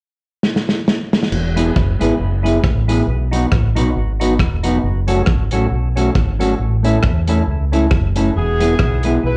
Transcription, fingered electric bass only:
1.32 E1
1.76 F#1
2.01 G#1
2.20 F#1
2.64 A1
3.07 B1
3.52 A1
3.76 B1
3.96 G#1
4.40 E1
4.83 F#1
5.27 G#1
5.52 A1
5.71 B1
6.16 G#1
6.59 A1
7.04 E2
7.47 C#2
7.91 F#1
8.36 E1
8.79 B1
9.24 B1

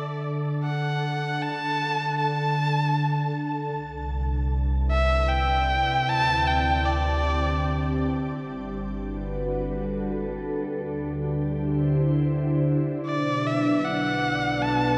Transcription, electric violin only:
Already playing: D5
0.64 F#5
1.42 A5
2.19 A5
4.91 E5
5.29 G5
6.09 A5
6.47 G5
6.85 D5
13.06 D5
13.47 E5
13.85 F#5
14.62 A5

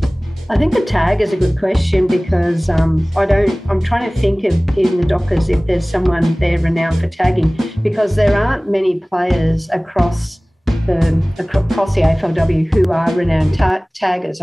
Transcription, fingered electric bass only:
0.03 E1
0.56 G1
0.73 muted fingered electric bass stroke
0.90 G#1
1.40 B1
1.75 E2
2.28 E2
2.63 F#1
2.78 E1
3.30 G#1
3.47 muted fingered electric bass stroke
3.65 E1
4.16 B1
4.51 E2
5.02 D2
5.19 F#1
5.37 G#1
5.53 A1
6.06 B1
6.22 muted fingered electric bass stroke
6.39 C#2
6.90 E2
7.24 A2
7.77 A2
8.11 G1
8.27 A1
9.31 A1
9.99 A1
10.68 A1
11.02 F#1
11.54 A1
11.70 muted fingered electric bass stroke
11.88 G1
12.38 F#1
12.72 F#2
13.24 F#1
13.40 F#1
13.59 E1

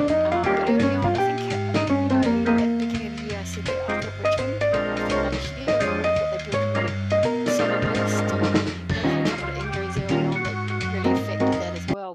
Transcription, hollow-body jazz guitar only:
0.10 D#4 D#5
0.32 F4 F5
0.46 G4 G5
0.68 A#3 A#4
0.83 C#4 C#5
1.04 F4 F5
1.18 G4 G5
1.76 D#4 D#5
1.90 C#4 C#5
2.10 C4 C5
2.26 A#3 A#4
2.47 A#3 A#4
3.68 C5
4.25 D#5
4.39 C5
4.61 D5
5.11 C#5
5.68 D#5
5.83 C#5
6.04 D#5
6.54 C#5
7.12 D#5
7.25 A#4
7.48 D5
9.03 D#3 G3 C#4 F4
10.10 D#3 G3 C#4 F4
11.04 G#3 C4 F#4 A#4
11.40 G#3 C4 F#4 A#4
11.88 D#3 G3 C#4 F4

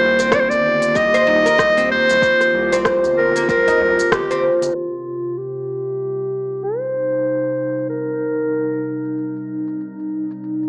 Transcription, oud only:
0.19 C4
0.32 C4
0.95 G4
1.14 C5
1.27 D#4
1.46 A#4
1.58 D#4
1.77 C4
2.73 C4
3.36 A#3
3.49 C4
3.68 D#4
4.31 C4

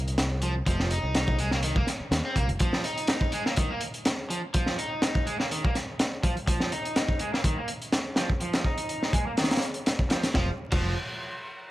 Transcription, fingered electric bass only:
Already playing: C2
0.67 F1
1.03 C2
2.00 muted fingered electric bass stroke
2.11 D#2
2.36 C2
2.49 F1
10.35 F1
10.72 F1

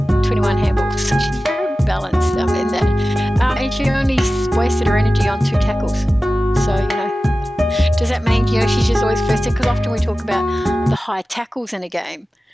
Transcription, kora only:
Already playing: D#5
0.09 F#4
0.43 G#4
0.77 G#4
1.11 G#5
1.45 D#5
2.13 F#4
2.47 G#4
2.81 G#4
3.16 G#5
3.50 D#5
4.18 F#4
4.52 G#4
4.86 G#4
5.20 G#5
5.54 D#5
6.22 F#4
6.56 G#4
6.90 G#4
7.24 G#5
7.59 D#5
8.27 F#4
8.61 G#4
8.95 G#4
9.29 G#5
9.63 D#5
10.31 F#4
10.65 G#4

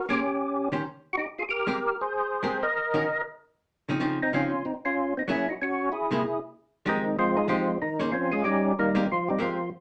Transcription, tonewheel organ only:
0.09 C#4 G4
1.13 F#4
1.17 D#4 G4
1.38 F4 G#4
1.49 G4 A#4
2.01 G#4 C5
2.63 A#4 D#5
4.22 C4 D#4
4.34 C#4 F4
4.65 C4 D#4
4.85 C#4 F4
5.17 C4 D#4
5.30 C#4 E4
5.49 D#4 F#4
5.62 C#4 F#4
5.92 E4 G#4
6.88 D#3 G#3 C4 D#4
7.19 F3 G#3 C4 F4
7.37 G#3 D#4 F4 G#4
7.49 F3 G#3 C4 F4
7.82 D#3 D#4
8.12 F3 C4 C#4 F4
8.32 G#3 C#4 F4 G#4
8.44 G3 C#4 D#4 G4
8.79 D#3 G3 A#3 D#4
9.12 F3 F4
9.28 G3 C4 D#4 G4
9.42 F3 F4

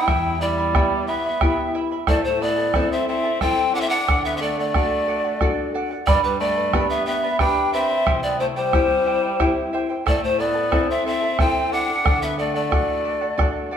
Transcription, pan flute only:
Already playing: G5
0.41 D5
1.07 E5
2.09 D5
2.24 C5
2.42 D5
2.92 E5
3.08 E5
3.41 G5
3.75 F#5
3.81 E5
3.89 F#5
4.25 E5
4.37 E5
4.42 D5
4.60 D5
6.06 D5
6.24 B4
6.40 D5
6.90 E5
7.06 E5
7.40 G5
7.73 E5
8.23 D5
8.40 C5
8.57 C5
10.08 D5
10.24 C5
10.39 D5
10.91 E5
11.07 E5
11.40 G5
11.73 F#5
12.22 E5
12.39 D5
12.55 D5

